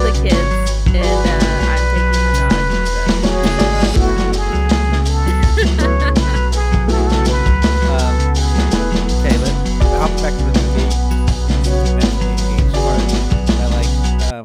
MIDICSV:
0, 0, Header, 1, 8, 480
1, 0, Start_track
1, 0, Tempo, 731707
1, 678, Time_signature, 4, 2, 24, 8
1, 9386, End_track
2, 0, Start_track
2, 0, Title_t, "Muted trumpet"
2, 0, Program_c, 0, 59
2, 0, Note_on_c, 0, 74, 99
2, 69, Note_off_c, 0, 74, 0
2, 209, Note_on_c, 0, 73, 100
2, 493, Note_off_c, 0, 73, 0
2, 642, Note_on_c, 0, 73, 65
2, 686, Note_on_c, 0, 71, 111
2, 696, Note_off_c, 0, 73, 0
2, 2131, Note_on_c, 0, 68, 90
2, 2141, Note_off_c, 0, 71, 0
2, 2617, Note_on_c, 0, 66, 90
2, 2627, Note_off_c, 0, 68, 0
2, 2862, Note_on_c, 0, 68, 89
2, 2872, Note_off_c, 0, 66, 0
2, 3338, Note_on_c, 0, 69, 84
2, 3348, Note_off_c, 0, 68, 0
2, 3639, Note_off_c, 0, 69, 0
2, 3811, Note_on_c, 0, 73, 98
2, 4057, Note_on_c, 0, 71, 91
2, 4067, Note_off_c, 0, 73, 0
2, 4288, Note_off_c, 0, 71, 0
2, 4298, Note_on_c, 0, 68, 89
2, 4512, Note_off_c, 0, 68, 0
2, 4541, Note_on_c, 0, 69, 88
2, 4583, Note_on_c, 0, 68, 82
2, 4593, Note_off_c, 0, 69, 0
2, 4642, Note_on_c, 0, 69, 97
2, 4652, Note_off_c, 0, 68, 0
2, 4768, Note_off_c, 0, 69, 0
2, 4781, Note_on_c, 0, 71, 98
2, 5254, Note_on_c, 0, 69, 83
2, 5264, Note_off_c, 0, 71, 0
2, 5496, Note_on_c, 0, 68, 81
2, 5506, Note_off_c, 0, 69, 0
2, 5967, Note_off_c, 0, 68, 0
2, 9386, End_track
3, 0, Start_track
3, 0, Title_t, "Upright piano"
3, 0, Program_c, 1, 0
3, 0, Control_c, 1, 64, 127
3, 0, Note_on_c, 1, 66, 71
3, 0, Note_on_c, 1, 68, 108
3, 0, Note_on_c, 1, 71, 82
3, 0, Note_on_c, 1, 74, 92
3, 653, Note_off_c, 1, 66, 0
3, 658, Note_off_c, 1, 71, 0
3, 663, Note_off_c, 1, 74, 0
3, 663, Note_on_c, 1, 74, 98
3, 674, Note_on_c, 1, 66, 88
3, 682, Note_off_c, 1, 68, 0
3, 682, Note_on_c, 1, 68, 101
3, 1846, Note_off_c, 1, 74, 0
3, 1851, Note_off_c, 1, 66, 0
3, 1855, Note_off_c, 1, 68, 0
3, 2116, Note_on_c, 1, 66, 77
3, 2122, Note_on_c, 1, 73, 97
3, 2332, Note_off_c, 1, 66, 0
3, 2335, Note_off_c, 1, 73, 0
3, 2349, Note_on_c, 1, 74, 96
3, 2352, Note_on_c, 1, 66, 82
3, 2358, Note_on_c, 1, 68, 104
3, 2569, Note_off_c, 1, 74, 0
3, 2570, Note_off_c, 1, 66, 0
3, 2573, Note_off_c, 1, 68, 0
3, 2585, Note_on_c, 1, 57, 97
3, 2591, Note_on_c, 1, 59, 87
3, 2595, Note_on_c, 1, 64, 90
3, 2604, Note_on_c, 1, 66, 105
3, 2607, Control_c, 1, 64, 0
3, 2719, Control_c, 1, 64, 127
3, 3766, Note_off_c, 1, 57, 0
3, 3769, Note_off_c, 1, 59, 0
3, 3772, Note_off_c, 1, 64, 0
3, 3776, Note_off_c, 1, 66, 0
3, 3790, Note_on_c, 1, 57, 74
3, 3795, Note_on_c, 1, 59, 65
3, 3803, Note_on_c, 1, 64, 70
3, 3808, Note_on_c, 1, 71, 83
3, 4489, Note_off_c, 1, 57, 0
3, 4491, Note_off_c, 1, 59, 0
3, 4496, Note_off_c, 1, 64, 0
3, 4498, Note_off_c, 1, 71, 0
3, 4511, Note_on_c, 1, 57, 93
3, 4514, Note_on_c, 1, 59, 88
3, 4523, Note_on_c, 1, 64, 94
3, 4527, Note_on_c, 1, 66, 109
3, 5690, Note_off_c, 1, 57, 0
3, 5691, Note_off_c, 1, 59, 0
3, 5696, Note_off_c, 1, 64, 0
3, 5698, Note_off_c, 1, 66, 0
3, 5713, Note_on_c, 1, 57, 72
3, 5718, Note_on_c, 1, 59, 70
3, 5724, Note_on_c, 1, 64, 70
3, 5733, Note_on_c, 1, 71, 90
3, 6411, Note_off_c, 1, 57, 0
3, 6413, Note_off_c, 1, 59, 0
3, 6416, Note_off_c, 1, 64, 0
3, 6421, Note_off_c, 1, 71, 0
3, 6431, Note_on_c, 1, 74, 96
3, 6439, Note_on_c, 1, 66, 93
3, 6448, Control_c, 1, 64, 0
3, 6452, Note_on_c, 1, 68, 114
3, 6557, Control_c, 1, 64, 127
3, 7610, Note_off_c, 1, 74, 0
3, 7614, Note_off_c, 1, 66, 0
3, 7620, Note_off_c, 1, 68, 0
3, 7643, Note_on_c, 1, 66, 68
3, 7654, Note_on_c, 1, 73, 79
3, 8335, Note_off_c, 1, 66, 0
3, 8341, Note_off_c, 1, 73, 0
3, 8355, Note_on_c, 1, 74, 94
3, 8364, Note_on_c, 1, 66, 87
3, 8373, Note_on_c, 1, 68, 113
3, 9386, Note_off_c, 1, 66, 0
3, 9386, Note_off_c, 1, 68, 0
3, 9386, Note_off_c, 1, 74, 0
3, 9386, End_track
4, 0, Start_track
4, 0, Title_t, "Ambient pad"
4, 0, Program_c, 2, 92
4, 2598, Note_on_c, 2, 71, 85
4, 2601, Note_on_c, 2, 59, 85
4, 9386, Note_off_c, 2, 59, 0
4, 9386, Note_off_c, 2, 71, 0
4, 9386, End_track
5, 0, Start_track
5, 0, Title_t, "Clean electric guitar"
5, 0, Program_c, 3, 27
5, 0, Note_on_c, 3, 54, 103
5, 79, Note_off_c, 3, 54, 0
5, 92, Note_on_c, 3, 49, 76
5, 319, Note_off_c, 3, 49, 0
5, 334, Note_on_c, 3, 54, 102
5, 433, Note_off_c, 3, 54, 0
5, 574, Note_on_c, 3, 54, 103
5, 800, Note_off_c, 3, 54, 0
5, 810, Note_on_c, 3, 49, 76
5, 1039, Note_off_c, 3, 49, 0
5, 1049, Note_on_c, 3, 54, 102
5, 1150, Note_off_c, 3, 54, 0
5, 1287, Note_on_c, 3, 54, 93
5, 1517, Note_off_c, 3, 54, 0
5, 1527, Note_on_c, 3, 49, 80
5, 1757, Note_off_c, 3, 49, 0
5, 1770, Note_on_c, 3, 54, 100
5, 1871, Note_off_c, 3, 54, 0
5, 2010, Note_on_c, 3, 54, 104
5, 2238, Note_off_c, 3, 54, 0
5, 2252, Note_on_c, 3, 49, 79
5, 2479, Note_off_c, 3, 49, 0
5, 2489, Note_on_c, 3, 54, 101
5, 2591, Note_off_c, 3, 54, 0
5, 2732, Note_on_c, 3, 54, 96
5, 2832, Note_off_c, 3, 54, 0
5, 2971, Note_on_c, 3, 54, 106
5, 3199, Note_off_c, 3, 54, 0
5, 3208, Note_on_c, 3, 49, 70
5, 3437, Note_off_c, 3, 49, 0
5, 3451, Note_on_c, 3, 54, 102
5, 3552, Note_off_c, 3, 54, 0
5, 3687, Note_on_c, 3, 54, 101
5, 3917, Note_off_c, 3, 54, 0
5, 3930, Note_on_c, 3, 49, 73
5, 4158, Note_off_c, 3, 49, 0
5, 4168, Note_on_c, 3, 54, 102
5, 4270, Note_off_c, 3, 54, 0
5, 4408, Note_on_c, 3, 54, 99
5, 4637, Note_off_c, 3, 54, 0
5, 4649, Note_on_c, 3, 49, 71
5, 4878, Note_off_c, 3, 49, 0
5, 4889, Note_on_c, 3, 54, 107
5, 4991, Note_off_c, 3, 54, 0
5, 5130, Note_on_c, 3, 54, 100
5, 5358, Note_off_c, 3, 54, 0
5, 5368, Note_on_c, 3, 49, 81
5, 5597, Note_off_c, 3, 49, 0
5, 5608, Note_on_c, 3, 54, 101
5, 5710, Note_off_c, 3, 54, 0
5, 5849, Note_on_c, 3, 54, 99
5, 6078, Note_off_c, 3, 54, 0
5, 6091, Note_on_c, 3, 49, 74
5, 6319, Note_off_c, 3, 49, 0
5, 6332, Note_on_c, 3, 54, 101
5, 6432, Note_off_c, 3, 54, 0
5, 6567, Note_on_c, 3, 54, 99
5, 6797, Note_off_c, 3, 54, 0
5, 6809, Note_on_c, 3, 49, 81
5, 7038, Note_off_c, 3, 49, 0
5, 7049, Note_on_c, 3, 54, 96
5, 7150, Note_off_c, 3, 54, 0
5, 7289, Note_on_c, 3, 54, 107
5, 7518, Note_off_c, 3, 54, 0
5, 7531, Note_on_c, 3, 49, 84
5, 7759, Note_off_c, 3, 49, 0
5, 7773, Note_on_c, 3, 54, 104
5, 7873, Note_off_c, 3, 54, 0
5, 8012, Note_on_c, 3, 54, 102
5, 8239, Note_off_c, 3, 54, 0
5, 8252, Note_on_c, 3, 49, 81
5, 8480, Note_off_c, 3, 49, 0
5, 8491, Note_on_c, 3, 54, 97
5, 8592, Note_off_c, 3, 54, 0
5, 8731, Note_on_c, 3, 54, 112
5, 8959, Note_off_c, 3, 54, 0
5, 8972, Note_on_c, 3, 49, 69
5, 9199, Note_off_c, 3, 49, 0
5, 9212, Note_on_c, 3, 54, 104
5, 9312, Note_off_c, 3, 54, 0
5, 9386, End_track
6, 0, Start_track
6, 0, Title_t, "Sub bass"
6, 0, Program_c, 4, 38
6, 0, Note_on_c, 4, 35, 97
6, 199, Note_on_c, 4, 32, 88
6, 209, Note_off_c, 4, 35, 0
6, 1028, Note_off_c, 4, 32, 0
6, 1052, Note_on_c, 4, 35, 93
6, 1636, Note_off_c, 4, 35, 0
6, 1640, Note_on_c, 4, 28, 100
6, 2339, Note_off_c, 4, 28, 0
6, 2357, Note_on_c, 4, 32, 104
6, 2573, Note_off_c, 4, 32, 0
6, 2601, Note_on_c, 4, 30, 92
6, 2949, Note_off_c, 4, 30, 0
6, 2979, Note_on_c, 4, 37, 89
6, 4043, Note_on_c, 4, 35, 89
6, 4053, Note_off_c, 4, 37, 0
6, 4871, Note_off_c, 4, 35, 0
6, 4894, Note_on_c, 4, 37, 92
6, 5698, Note_off_c, 4, 37, 0
6, 5721, Note_on_c, 4, 28, 90
6, 5964, Note_on_c, 4, 35, 107
6, 5973, Note_off_c, 4, 28, 0
6, 6176, Note_off_c, 4, 35, 0
6, 6203, Note_on_c, 4, 30, 94
6, 6320, Note_off_c, 4, 30, 0
6, 6340, Note_on_c, 4, 30, 88
6, 6429, Note_off_c, 4, 30, 0
6, 6441, Note_on_c, 4, 28, 95
6, 6789, Note_off_c, 4, 28, 0
6, 6815, Note_on_c, 4, 35, 99
6, 7880, Note_on_c, 4, 32, 82
6, 7890, Note_off_c, 4, 35, 0
6, 8709, Note_off_c, 4, 32, 0
6, 8738, Note_on_c, 4, 35, 92
6, 9386, Note_off_c, 4, 35, 0
6, 9386, End_track
7, 0, Start_track
7, 0, Title_t, "Reverse cymbal"
7, 0, Program_c, 5, 119
7, 1640, Note_on_c, 5, 60, 63
7, 2599, Note_off_c, 5, 60, 0
7, 9386, End_track
8, 0, Start_track
8, 0, Title_t, "Drums"
8, 92, Note_on_c, 9, 82, 39
8, 95, Note_on_c, 9, 42, 43
8, 157, Note_off_c, 9, 82, 0
8, 161, Note_off_c, 9, 42, 0
8, 194, Note_on_c, 9, 46, 89
8, 197, Note_on_c, 9, 82, 51
8, 210, Note_on_c, 9, 38, 107
8, 260, Note_off_c, 9, 46, 0
8, 262, Note_off_c, 9, 82, 0
8, 276, Note_off_c, 9, 38, 0
8, 334, Note_on_c, 9, 82, 34
8, 399, Note_off_c, 9, 82, 0
8, 436, Note_on_c, 9, 82, 98
8, 441, Note_on_c, 9, 46, 65
8, 501, Note_off_c, 9, 82, 0
8, 507, Note_off_c, 9, 46, 0
8, 567, Note_on_c, 9, 36, 91
8, 573, Note_on_c, 9, 82, 37
8, 633, Note_off_c, 9, 36, 0
8, 639, Note_off_c, 9, 82, 0
8, 674, Note_on_c, 9, 82, 46
8, 682, Note_on_c, 9, 46, 91
8, 740, Note_off_c, 9, 82, 0
8, 747, Note_off_c, 9, 46, 0
8, 814, Note_on_c, 9, 82, 40
8, 819, Note_on_c, 9, 38, 53
8, 879, Note_off_c, 9, 82, 0
8, 885, Note_off_c, 9, 38, 0
8, 918, Note_on_c, 9, 46, 80
8, 919, Note_on_c, 9, 82, 88
8, 930, Note_on_c, 9, 38, 114
8, 984, Note_off_c, 9, 46, 0
8, 985, Note_off_c, 9, 82, 0
8, 995, Note_off_c, 9, 38, 0
8, 1054, Note_on_c, 9, 82, 40
8, 1065, Note_on_c, 9, 38, 42
8, 1119, Note_off_c, 9, 82, 0
8, 1131, Note_off_c, 9, 38, 0
8, 1159, Note_on_c, 9, 82, 52
8, 1160, Note_on_c, 9, 46, 59
8, 1225, Note_off_c, 9, 82, 0
8, 1226, Note_off_c, 9, 46, 0
8, 1295, Note_on_c, 9, 82, 36
8, 1360, Note_off_c, 9, 82, 0
8, 1398, Note_on_c, 9, 82, 98
8, 1403, Note_on_c, 9, 46, 75
8, 1464, Note_off_c, 9, 82, 0
8, 1469, Note_off_c, 9, 46, 0
8, 1535, Note_on_c, 9, 81, 58
8, 1535, Note_on_c, 9, 82, 38
8, 1539, Note_on_c, 9, 42, 46
8, 1600, Note_off_c, 9, 82, 0
8, 1601, Note_off_c, 9, 81, 0
8, 1605, Note_off_c, 9, 42, 0
8, 1639, Note_on_c, 9, 82, 54
8, 1644, Note_on_c, 9, 46, 80
8, 1646, Note_on_c, 9, 38, 109
8, 1705, Note_off_c, 9, 82, 0
8, 1710, Note_off_c, 9, 46, 0
8, 1712, Note_off_c, 9, 38, 0
8, 1778, Note_on_c, 9, 82, 37
8, 1790, Note_on_c, 9, 38, 38
8, 1844, Note_off_c, 9, 82, 0
8, 1856, Note_off_c, 9, 38, 0
8, 1874, Note_on_c, 9, 82, 85
8, 1881, Note_on_c, 9, 46, 67
8, 1940, Note_off_c, 9, 82, 0
8, 1947, Note_off_c, 9, 46, 0
8, 2019, Note_on_c, 9, 82, 34
8, 2023, Note_on_c, 9, 46, 83
8, 2027, Note_on_c, 9, 38, 94
8, 2084, Note_off_c, 9, 82, 0
8, 2089, Note_off_c, 9, 46, 0
8, 2093, Note_off_c, 9, 38, 0
8, 2119, Note_on_c, 9, 46, 76
8, 2119, Note_on_c, 9, 82, 49
8, 2130, Note_on_c, 9, 38, 98
8, 2185, Note_off_c, 9, 46, 0
8, 2185, Note_off_c, 9, 82, 0
8, 2195, Note_off_c, 9, 38, 0
8, 2248, Note_on_c, 9, 82, 33
8, 2252, Note_on_c, 9, 81, 62
8, 2255, Note_on_c, 9, 46, 80
8, 2265, Note_on_c, 9, 38, 100
8, 2314, Note_off_c, 9, 82, 0
8, 2318, Note_off_c, 9, 81, 0
8, 2320, Note_off_c, 9, 46, 0
8, 2331, Note_off_c, 9, 38, 0
8, 2357, Note_on_c, 9, 82, 89
8, 2358, Note_on_c, 9, 46, 74
8, 2368, Note_on_c, 9, 38, 104
8, 2423, Note_off_c, 9, 46, 0
8, 2423, Note_off_c, 9, 82, 0
8, 2433, Note_off_c, 9, 38, 0
8, 2492, Note_on_c, 9, 82, 37
8, 2502, Note_on_c, 9, 46, 76
8, 2511, Note_on_c, 9, 38, 114
8, 2558, Note_off_c, 9, 82, 0
8, 2567, Note_off_c, 9, 46, 0
8, 2576, Note_off_c, 9, 38, 0
8, 2599, Note_on_c, 9, 36, 109
8, 2602, Note_on_c, 9, 46, 81
8, 2604, Note_on_c, 9, 82, 49
8, 2665, Note_off_c, 9, 36, 0
8, 2668, Note_off_c, 9, 46, 0
8, 2669, Note_off_c, 9, 82, 0
8, 2741, Note_on_c, 9, 82, 41
8, 2746, Note_on_c, 9, 38, 46
8, 2806, Note_off_c, 9, 82, 0
8, 2812, Note_off_c, 9, 38, 0
8, 2842, Note_on_c, 9, 82, 89
8, 2845, Note_on_c, 9, 46, 70
8, 2908, Note_off_c, 9, 82, 0
8, 2911, Note_off_c, 9, 46, 0
8, 2981, Note_on_c, 9, 82, 36
8, 3047, Note_off_c, 9, 82, 0
8, 3078, Note_on_c, 9, 46, 86
8, 3081, Note_on_c, 9, 82, 50
8, 3092, Note_on_c, 9, 38, 124
8, 3143, Note_off_c, 9, 46, 0
8, 3147, Note_off_c, 9, 82, 0
8, 3158, Note_off_c, 9, 38, 0
8, 3230, Note_on_c, 9, 38, 45
8, 3295, Note_off_c, 9, 38, 0
8, 3316, Note_on_c, 9, 46, 70
8, 3318, Note_on_c, 9, 82, 95
8, 3382, Note_off_c, 9, 46, 0
8, 3383, Note_off_c, 9, 82, 0
8, 3458, Note_on_c, 9, 82, 43
8, 3461, Note_on_c, 9, 81, 60
8, 3523, Note_off_c, 9, 82, 0
8, 3526, Note_off_c, 9, 81, 0
8, 3559, Note_on_c, 9, 82, 51
8, 3562, Note_on_c, 9, 36, 109
8, 3564, Note_on_c, 9, 46, 84
8, 3625, Note_off_c, 9, 82, 0
8, 3628, Note_off_c, 9, 36, 0
8, 3630, Note_off_c, 9, 46, 0
8, 3692, Note_on_c, 9, 82, 35
8, 3706, Note_on_c, 9, 38, 51
8, 3758, Note_off_c, 9, 82, 0
8, 3772, Note_off_c, 9, 38, 0
8, 3802, Note_on_c, 9, 82, 79
8, 3867, Note_off_c, 9, 82, 0
8, 3934, Note_on_c, 9, 82, 33
8, 4000, Note_off_c, 9, 82, 0
8, 4039, Note_on_c, 9, 46, 89
8, 4039, Note_on_c, 9, 82, 55
8, 4045, Note_on_c, 9, 38, 106
8, 4104, Note_off_c, 9, 46, 0
8, 4105, Note_off_c, 9, 82, 0
8, 4111, Note_off_c, 9, 38, 0
8, 4172, Note_on_c, 9, 82, 39
8, 4238, Note_off_c, 9, 82, 0
8, 4278, Note_on_c, 9, 46, 69
8, 4282, Note_on_c, 9, 82, 90
8, 4344, Note_off_c, 9, 46, 0
8, 4347, Note_off_c, 9, 82, 0
8, 4413, Note_on_c, 9, 82, 38
8, 4421, Note_on_c, 9, 36, 97
8, 4479, Note_off_c, 9, 82, 0
8, 4486, Note_off_c, 9, 36, 0
8, 4517, Note_on_c, 9, 82, 49
8, 4523, Note_on_c, 9, 46, 78
8, 4583, Note_off_c, 9, 82, 0
8, 4589, Note_off_c, 9, 46, 0
8, 4654, Note_on_c, 9, 82, 42
8, 4668, Note_on_c, 9, 38, 56
8, 4720, Note_off_c, 9, 82, 0
8, 4734, Note_off_c, 9, 38, 0
8, 4758, Note_on_c, 9, 82, 100
8, 4760, Note_on_c, 9, 46, 78
8, 4766, Note_on_c, 9, 38, 49
8, 4823, Note_off_c, 9, 82, 0
8, 4826, Note_off_c, 9, 46, 0
8, 4832, Note_off_c, 9, 38, 0
8, 4893, Note_on_c, 9, 36, 76
8, 4895, Note_on_c, 9, 82, 40
8, 4959, Note_off_c, 9, 36, 0
8, 4961, Note_off_c, 9, 82, 0
8, 4999, Note_on_c, 9, 46, 81
8, 5005, Note_on_c, 9, 82, 59
8, 5013, Note_on_c, 9, 38, 116
8, 5064, Note_off_c, 9, 46, 0
8, 5070, Note_off_c, 9, 82, 0
8, 5078, Note_off_c, 9, 38, 0
8, 5131, Note_on_c, 9, 82, 42
8, 5145, Note_on_c, 9, 38, 35
8, 5197, Note_off_c, 9, 82, 0
8, 5211, Note_off_c, 9, 38, 0
8, 5239, Note_on_c, 9, 82, 91
8, 5240, Note_on_c, 9, 46, 61
8, 5305, Note_off_c, 9, 82, 0
8, 5306, Note_off_c, 9, 46, 0
8, 5374, Note_on_c, 9, 82, 38
8, 5379, Note_on_c, 9, 42, 46
8, 5439, Note_off_c, 9, 82, 0
8, 5444, Note_off_c, 9, 42, 0
8, 5476, Note_on_c, 9, 82, 50
8, 5486, Note_on_c, 9, 46, 85
8, 5541, Note_off_c, 9, 82, 0
8, 5551, Note_off_c, 9, 46, 0
8, 5611, Note_on_c, 9, 82, 39
8, 5629, Note_on_c, 9, 38, 50
8, 5676, Note_off_c, 9, 82, 0
8, 5695, Note_off_c, 9, 38, 0
8, 5715, Note_on_c, 9, 82, 90
8, 5717, Note_on_c, 9, 46, 80
8, 5727, Note_on_c, 9, 38, 94
8, 5781, Note_off_c, 9, 82, 0
8, 5783, Note_off_c, 9, 46, 0
8, 5793, Note_off_c, 9, 38, 0
8, 5853, Note_on_c, 9, 82, 35
8, 5869, Note_on_c, 9, 38, 55
8, 5919, Note_off_c, 9, 82, 0
8, 5934, Note_off_c, 9, 38, 0
8, 5961, Note_on_c, 9, 46, 68
8, 5963, Note_on_c, 9, 82, 55
8, 6027, Note_off_c, 9, 46, 0
8, 6029, Note_off_c, 9, 82, 0
8, 6095, Note_on_c, 9, 82, 42
8, 6098, Note_on_c, 9, 46, 88
8, 6101, Note_on_c, 9, 81, 65
8, 6107, Note_on_c, 9, 38, 101
8, 6161, Note_off_c, 9, 82, 0
8, 6164, Note_off_c, 9, 46, 0
8, 6167, Note_off_c, 9, 81, 0
8, 6173, Note_off_c, 9, 38, 0
8, 6202, Note_on_c, 9, 82, 105
8, 6210, Note_on_c, 9, 38, 47
8, 6267, Note_off_c, 9, 82, 0
8, 6275, Note_off_c, 9, 38, 0
8, 6335, Note_on_c, 9, 46, 62
8, 6336, Note_on_c, 9, 82, 43
8, 6401, Note_off_c, 9, 46, 0
8, 6402, Note_off_c, 9, 82, 0
8, 6439, Note_on_c, 9, 36, 108
8, 6440, Note_on_c, 9, 82, 52
8, 6442, Note_on_c, 9, 46, 80
8, 6504, Note_off_c, 9, 36, 0
8, 6505, Note_off_c, 9, 82, 0
8, 6508, Note_off_c, 9, 46, 0
8, 6573, Note_on_c, 9, 82, 40
8, 6590, Note_on_c, 9, 38, 41
8, 6639, Note_off_c, 9, 82, 0
8, 6655, Note_off_c, 9, 38, 0
8, 6675, Note_on_c, 9, 82, 104
8, 6682, Note_on_c, 9, 46, 67
8, 6741, Note_off_c, 9, 82, 0
8, 6748, Note_off_c, 9, 46, 0
8, 6813, Note_on_c, 9, 82, 40
8, 6879, Note_off_c, 9, 82, 0
8, 6916, Note_on_c, 9, 46, 88
8, 6918, Note_on_c, 9, 82, 59
8, 6925, Note_on_c, 9, 38, 106
8, 6982, Note_off_c, 9, 46, 0
8, 6984, Note_off_c, 9, 82, 0
8, 6991, Note_off_c, 9, 38, 0
8, 7067, Note_on_c, 9, 38, 48
8, 7132, Note_off_c, 9, 38, 0
8, 7154, Note_on_c, 9, 82, 110
8, 7161, Note_on_c, 9, 46, 59
8, 7220, Note_off_c, 9, 82, 0
8, 7227, Note_off_c, 9, 46, 0
8, 7287, Note_on_c, 9, 82, 39
8, 7289, Note_on_c, 9, 81, 53
8, 7352, Note_off_c, 9, 82, 0
8, 7354, Note_off_c, 9, 81, 0
8, 7395, Note_on_c, 9, 82, 58
8, 7399, Note_on_c, 9, 36, 100
8, 7400, Note_on_c, 9, 46, 88
8, 7460, Note_off_c, 9, 82, 0
8, 7465, Note_off_c, 9, 36, 0
8, 7465, Note_off_c, 9, 46, 0
8, 7534, Note_on_c, 9, 82, 35
8, 7543, Note_on_c, 9, 38, 47
8, 7600, Note_off_c, 9, 82, 0
8, 7608, Note_off_c, 9, 38, 0
8, 7635, Note_on_c, 9, 82, 88
8, 7639, Note_on_c, 9, 46, 62
8, 7701, Note_off_c, 9, 82, 0
8, 7704, Note_off_c, 9, 46, 0
8, 7774, Note_on_c, 9, 82, 36
8, 7778, Note_on_c, 9, 42, 48
8, 7840, Note_off_c, 9, 82, 0
8, 7843, Note_off_c, 9, 42, 0
8, 7874, Note_on_c, 9, 82, 53
8, 7881, Note_on_c, 9, 46, 94
8, 7894, Note_on_c, 9, 38, 121
8, 7939, Note_off_c, 9, 82, 0
8, 7947, Note_off_c, 9, 46, 0
8, 7960, Note_off_c, 9, 38, 0
8, 8014, Note_on_c, 9, 82, 37
8, 8079, Note_off_c, 9, 82, 0
8, 8118, Note_on_c, 9, 82, 102
8, 8123, Note_on_c, 9, 46, 59
8, 8184, Note_off_c, 9, 82, 0
8, 8189, Note_off_c, 9, 46, 0
8, 8251, Note_on_c, 9, 82, 44
8, 8256, Note_on_c, 9, 36, 95
8, 8316, Note_off_c, 9, 82, 0
8, 8322, Note_off_c, 9, 36, 0
8, 8357, Note_on_c, 9, 82, 52
8, 8359, Note_on_c, 9, 46, 89
8, 8422, Note_off_c, 9, 82, 0
8, 8425, Note_off_c, 9, 46, 0
8, 8487, Note_on_c, 9, 82, 38
8, 8512, Note_on_c, 9, 38, 51
8, 8553, Note_off_c, 9, 82, 0
8, 8577, Note_off_c, 9, 38, 0
8, 8586, Note_on_c, 9, 82, 107
8, 8603, Note_on_c, 9, 46, 65
8, 8613, Note_on_c, 9, 38, 50
8, 8652, Note_off_c, 9, 82, 0
8, 8668, Note_off_c, 9, 46, 0
8, 8678, Note_off_c, 9, 38, 0
8, 8728, Note_on_c, 9, 82, 37
8, 8737, Note_on_c, 9, 36, 95
8, 8793, Note_off_c, 9, 82, 0
8, 8803, Note_off_c, 9, 36, 0
8, 8834, Note_on_c, 9, 82, 57
8, 8838, Note_on_c, 9, 46, 81
8, 8850, Note_on_c, 9, 38, 105
8, 8899, Note_off_c, 9, 82, 0
8, 8904, Note_off_c, 9, 46, 0
8, 8915, Note_off_c, 9, 38, 0
8, 8967, Note_on_c, 9, 82, 38
8, 8987, Note_on_c, 9, 38, 39
8, 9032, Note_off_c, 9, 82, 0
8, 9052, Note_off_c, 9, 38, 0
8, 9071, Note_on_c, 9, 82, 90
8, 9085, Note_on_c, 9, 46, 67
8, 9137, Note_off_c, 9, 82, 0
8, 9151, Note_off_c, 9, 46, 0
8, 9207, Note_on_c, 9, 82, 42
8, 9218, Note_on_c, 9, 42, 45
8, 9272, Note_off_c, 9, 82, 0
8, 9283, Note_off_c, 9, 42, 0
8, 9309, Note_on_c, 9, 82, 48
8, 9323, Note_on_c, 9, 46, 85
8, 9375, Note_off_c, 9, 82, 0
8, 9386, Note_off_c, 9, 46, 0
8, 9386, End_track
0, 0, End_of_file